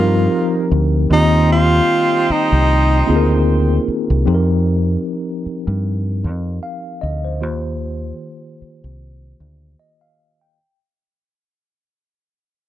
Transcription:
Already playing: fingered electric bass G2, tine electric piano F3 C4 D#4 G4 A#4, horn section G3 A#3 D#4 A#4, tenor saxophone F4
0.71 fingered electric bass D2
1.10 fingered electric bass D#2, tine electric piano D#3 A#3 C4 F4 G4, horn section G3 C4 D#4 C5, tenor saxophone D#4
1.52 tenor saxophone F4
2.30 tenor saxophone D#4, muted fingered electric bass stroke
2.52 fingered electric bass C2
3.07 fingered electric bass D2, tine electric piano A#3 C4 D#4 F4 G#4
3.16 tine electric piano A#4
3.88 muted fingered electric bass stroke
4.10 fingered electric bass C2
4.25 fingered electric bass F2, tine electric piano F3 C4 D#4 G4 A4
4.35 tine electric piano A#4
5.46 muted fingered electric bass stroke
5.67 fingered electric bass G2
6.24 fingered electric bass F2
6.63 tine electric piano F5
7.01 fingered electric bass D2, tine electric piano D#5
7.25 tine electric piano C5
7.41 fingered electric bass D#2, tine electric piano D#3 A#3 F4 G4 C5
8.62 muted fingered electric bass stroke
8.84 fingered electric bass C2
9.40 fingered electric bass D2
9.79 tine electric piano D#5
10.01 tine electric piano F5
10.41 tine electric piano G5

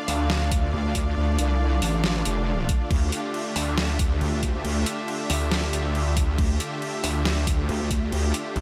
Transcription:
Already playing: supersaw synth D3 A3 F4 D5, string section D4 F5
0.08 detuned saw bass D2, open hi-hat
0.30 snare
0.52 detuned saw bass D2, kick, closed hi-hat
0.73 wobble bass D2
0.95 kick, closed hi-hat
1.17 wobble bass D2
1.38 wobble bass C2, closed hi-hat
1.82 wobble bass A1, open hi-hat
2.04 snare
2.25 wobble bass F1, closed hi-hat
2.69 kick, closed hi-hat
2.91 wobble bass D2, supersaw synth G4, kick, crash
3.12 closed hi-hat
3.33 string section E5, crash
3.56 detuned saw bass D2, open hi-hat
3.78 snare, crash
3.99 detuned saw bass D2, kick, closed hi-hat
4.21 wobble bass D2, crash
4.43 kick, closed hi-hat
4.64 wobble bass D2, crash
4.86 closed hi-hat
5.08 crash
5.30 detuned saw bass D2, open hi-hat
5.51 snare, crash
5.73 detuned saw bass D2, closed hi-hat
5.95 crash
6.06 detuned saw bass D2
6.17 kick, closed hi-hat
6.38 wobble bass D2, kick, crash
6.60 closed hi-hat
6.82 crash
7.04 detuned saw bass D2, open hi-hat
7.25 snare, crash
7.47 detuned saw bass D2, kick, closed hi-hat
7.69 wobble bass D2, crash
7.91 kick, closed hi-hat
8.12 wobble bass D2, crash
8.34 closed hi-hat
8.56 detuned saw bass C2, crash

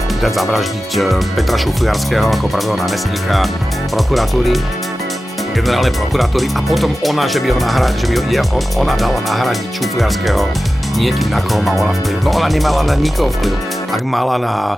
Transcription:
Already playing: string section F#3 C#4 E4 C#5
0.00 wobble bass E1, tonewheel organ C#4 E4 F#4 A4, shaker
0.10 snare, closed hi-hat, shaker
0.28 shaker
0.38 closed hi-hat, shaker
0.55 tonewheel organ C#4 E4 F#4 B4, cross-stick, shaker
0.66 closed hi-hat, shaker
0.83 shaker
0.93 tonewheel organ C#4 E4 F#4 B4, snare, closed hi-hat, shaker
1.11 slap bass F#2, kick, closed hi-hat, shaker
1.21 snare, closed hi-hat, shaker
1.38 wobble bass C#2, kick, closed hi-hat, shaker
1.49 tonewheel organ C#4 E4 F#4 B4, closed hi-hat, shaker
1.66 slap bass F#1, cross-stick, shaker
1.77 kick, closed hi-hat, shaker
1.94 slap bass C#2, closed hi-hat, shaker
2.05 shaker
2.22 tonewheel organ C#4 E4 F#4 A4, shaker
2.33 snare, closed hi-hat, shaker
2.50 cross-stick, shaker
2.60 closed hi-hat, shaker
2.77 tonewheel organ C#4 E4 F#4 A4, cross-stick, shaker
2.88 closed hi-hat, shaker
3.05 slap bass F#2, cross-stick, shaker
3.16 closed hi-hat, shaker
3.33 kick, closed hi-hat, shaker
3.44 snare, closed hi-hat, shaker
3.61 slap bass F#1, tonewheel organ C#4 E4 F#4 B4, kick, shaker
3.72 tonewheel organ C#4 E4 F#4 A4, closed hi-hat, shaker
3.89 closed hi-hat, shaker
3.99 wobble bass F#1, string section F#4 A4, kick, closed hi-hat, shaker
4.16 closed hi-hat, shaker
4.28 shaker
4.44 wobble bass E1, tonewheel organ C#4 E4 F#4 A4, shaker
4.55 snare, closed hi-hat, shaker
4.72 shaker
4.83 closed hi-hat, shaker
5.00 tonewheel organ C#4 E4 F#4 B4, cross-stick, shaker
5.10 closed hi-hat, shaker
5.28 shaker
5.38 tonewheel organ C#4 E4 F#4 B4, snare, closed hi-hat, shaker
5.55 slap bass F#2, kick, closed hi-hat, shaker
5.65 snare, closed hi-hat, shaker
5.83 wobble bass C#2, kick, closed hi-hat, shaker
5.93 tonewheel organ C#4 E4 F#4 B4, closed hi-hat, shaker
6.11 slap bass F#1, cross-stick, shaker
6.21 kick, closed hi-hat, shaker
6.39 slap bass C#2, closed hi-hat, shaker
6.49 shaker
6.66 tonewheel organ C#4 E4 F#4 A4, shaker
6.77 snare, closed hi-hat, shaker
6.94 shaker
7.05 closed hi-hat, shaker
7.21 tonewheel organ C#4 E4 F#4 A4, cross-stick, shaker
7.32 closed hi-hat, shaker
7.49 wobble bass F#1, shaker
7.60 slap bass A1, closed hi-hat, shaker
7.69 closed hi-hat
7.77 kick, closed hi-hat, shaker
7.83 closed hi-hat
7.88 wobble bass A1, snare, closed hi-hat, shaker
8.05 tonewheel organ C#4 E4 F#4 B4, kick, closed hi-hat, shaker
8.16 slap bass C#2, tonewheel organ C#4 E4 F#4 A4, closed hi-hat, shaker
8.33 shaker
8.43 wobble bass F#1, kick, closed hi-hat, shaker
8.61 closed hi-hat, shaker
8.71 shaker
8.88 wobble bass E1, tonewheel organ C#4 E4 F#4 A4, shaker
8.99 snare, closed hi-hat, shaker
9.16 shaker
9.26 closed hi-hat, shaker
9.44 tonewheel organ C#4 E4 F#4 B4, cross-stick, shaker
9.54 closed hi-hat, shaker
9.72 shaker
9.82 tonewheel organ C#4 E4 F#4 B4, snare, closed hi-hat, shaker
9.99 slap bass F#2, kick, closed hi-hat, shaker
10.09 snare, closed hi-hat, shaker
10.27 wobble bass C#2, kick, closed hi-hat, shaker
10.37 tonewheel organ C#4 E4 F#4 B4, shaker
10.55 slap bass F#1, cross-stick, closed hi-hat, shaker
10.65 kick, closed hi-hat, shaker
10.83 slap bass C#2, closed hi-hat, shaker
10.94 shaker
11.11 tonewheel organ C#4 E4 F#4 A4, shaker
11.21 snare, closed hi-hat, shaker
11.38 wobble bass F#2, shaker
11.49 slap bass F#2, closed hi-hat, shaker
11.66 tonewheel organ C#4 E4 F#4 A4, cross-stick, shaker
11.77 shaker
11.94 shaker
12.05 slap bass F#2, closed hi-hat, shaker
12.22 tonewheel organ C#4 E4 F#4 C#5, kick, closed hi-hat, shaker
12.33 snare, closed hi-hat, shaker
12.50 wobble bass F#1, kick, closed hi-hat, shaker
12.60 wobble bass A1, closed hi-hat, shaker
12.65 closed hi-hat
12.69 closed hi-hat
12.74 closed hi-hat
12.78 shaker
12.88 wobble bass F#1, string section B4, kick, closed hi-hat, shaker
13.05 closed hi-hat, shaker
13.15 shaker
13.32 wobble bass E1, tonewheel organ C#4 E4 F#4 A4, shaker
13.43 snare, closed hi-hat, shaker
13.61 shaker
13.71 closed hi-hat, shaker
13.88 tonewheel organ C#4 E4 F#4 B4, cross-stick, shaker

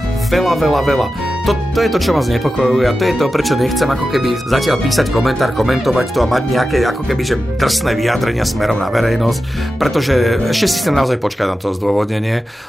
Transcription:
Already playing: clarinet B3, violin E5
0.03 upright bass G#1, steel-string acoustic guitar E3 G#3 B3 D#4 G#4
0.31 upright bass B1, steel-string acoustic guitar E3 G#3 B3 D#4 G#4, clarinet D#4, violin F#5
0.47 steel-string acoustic guitar B3 D#4 G#4
0.59 upright bass C#2, steel-string acoustic guitar C#3 F3 G#3 C#4 F4 A#4, clarinet F4, violin G#5
0.76 clarinet G#4, violin B5
0.87 upright bass D#2, steel-string acoustic guitar C#3 F3 G#3 C#4 F4 A#4
1.15 upright bass F2, steel-string acoustic guitar C#3 F3 G#3 C#4 F4 A#4, clarinet F4, violin A#5
1.43 upright bass C#2, steel-string acoustic guitar C#3 F3 G#3 C#4 F4 A#4, clarinet F4, violin G#5
1.60 steel-string acoustic guitar G#3 C#4 F4 A#4
1.72 upright bass D#2, steel-string acoustic guitar D#3 A#3 C#4 G4 A#4, clarinet D#4, violin G5
1.99 upright bass E2, steel-string acoustic guitar D#3 A#3 C#4 G4 A#4, clarinet C#4, violin E5
2.18 clarinet D#4, violin G5
2.27 upright bass D#2, steel-string acoustic guitar D#3 A#3 C#4 G4 A#4
2.44 muted upright bass stroke
2.55 upright bass A#2, steel-string acoustic guitar D#3 A#3 C#4 G4 A#4, clarinet A#3, violin D#5
2.71 steel-string acoustic guitar C#4 G4 A#4
2.83 upright bass G#2, steel-string acoustic guitar D#3 F#3 B3 D#4 G#4, clarinet D#4, violin F#5
3.00 clarinet F#4, violin A#5
3.11 upright bass F#2, steel-string acoustic guitar D#3 F#3 B3 D#4 G#4
3.39 upright bass D#2, steel-string acoustic guitar D#3 F#3 B3 D#4 G#4, clarinet D#4, violin G#5
3.67 upright bass B1, steel-string acoustic guitar D#3 F#3 B3 D#4 G#4, clarinet D#4, violin G#5
3.83 steel-string acoustic guitar B3 D#4 G#4
3.95 upright bass G#1, steel-string acoustic guitar E3 F#3 B3 E4 G#4, clarinet G#4, violin B5
4.12 clarinet B4, violin D#6
4.22 upright bass A#1, steel-string acoustic guitar E3 F#3 B3 E4 G#4
4.50 upright bass B1, steel-string acoustic guitar E3 F#3 B3 E4 G#4, clarinet G#4, violin C#6
4.79 upright bass G#1, steel-string acoustic guitar E3 F#3 B3 E4 G#4, clarinet B3, violin D#5
4.96 steel-string acoustic guitar B3 E4 G#4
5.07 upright bass A#1, steel-string acoustic guitar D3 F3 G#3 A#3 D4 F4 G#4 A#4, clarinet D4, violin F5
5.24 clarinet F4, violin G#5
5.34 upright bass C2, steel-string acoustic guitar D3 F3 G#3 A#3 D4 F4 G#4 A#4
5.50 clarinet D#4, violin G5
5.62 upright bass D2, steel-string acoustic guitar D3 F3 G#3 A#3 D4 F4 G#4 A#4, clarinet D4
5.67 violin F5
5.78 clarinet A#3, violin D5
5.91 upright bass F2, steel-string acoustic guitar D3 F3 G#3 A#3 D4 F4 G#4 A#4, clarinet D4, violin F5
6.07 steel-string acoustic guitar D4 F4 A#4, clarinet F4, violin G#5
6.19 upright bass D#2, steel-string acoustic guitar D#3 G3 A#3 D#4 G4, clarinet D#4, violin G5
6.35 muted upright bass stroke
6.47 upright bass C#2, steel-string acoustic guitar D#3 G3 A#3 D#4 G4
6.74 upright bass D#2, steel-string acoustic guitar D#3 G3 A#3 D#4 G4
6.90 muted upright bass stroke
7.02 upright bass C#2, steel-string acoustic guitar D#3 G3 A#3 D#4 G4
7.20 steel-string acoustic guitar A#3 D#4 G4
7.30 upright bass C2, steel-string acoustic guitar C3 G3 A#3 D#4 G4
7.47 clarinet C5
7.59 upright bass D2, steel-string acoustic guitar C3 G3 A#3 D#4 G4, clarinet A#4
7.75 clarinet C5
7.86 upright bass A#1, steel-string acoustic guitar C3 G3 A#3 D#4 G4, clarinet D5
8.14 upright bass C2, steel-string acoustic guitar C3 G3 A#3 D#4 G4
8.43 upright bass F1, steel-string acoustic guitar F3 C4 D#4 A4
8.57 clarinet D#5
8.70 upright bass G1, steel-string acoustic guitar F3 C4 D#4 A4, clarinet C5
8.86 clarinet D5
8.98 upright bass A1, steel-string acoustic guitar F3 C4 D#4 A4, clarinet D#5
9.27 upright bass C2, steel-string acoustic guitar F3 C4 D#4 A4
9.54 upright bass D2, steel-string acoustic guitar D3 A3 C4 F#4 A4
9.82 upright bass E2, steel-string acoustic guitar D3 A3 C4 F#4 A4
9.97 clarinet B4
10.10 upright bass F#2, steel-string acoustic guitar D3 A3 C4 F#4 A4, clarinet C5
10.26 clarinet B4
10.37 upright bass A2, steel-string acoustic guitar D3 A3 C4 F#4 A4, clarinet D5
10.54 clarinet E5
10.66 upright bass G2, steel-string acoustic guitar D3 F3 B3 D4 G4, clarinet F5
10.83 clarinet D#5
10.93 upright bass D#2, steel-string acoustic guitar D3 F3 B3 D4 G4, clarinet F5

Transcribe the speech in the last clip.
veľa, veľa, veľa. To, to je to, čo ma znepokojuje a to je to, prečo nechcem ako keby zatiaľ písať komentár, komentovať to a mať nejaké ako keby že drsné vyjadrenia smerom na verejnosť, pretože ešte si chcem naozaj počkať na to zdôvodnenie,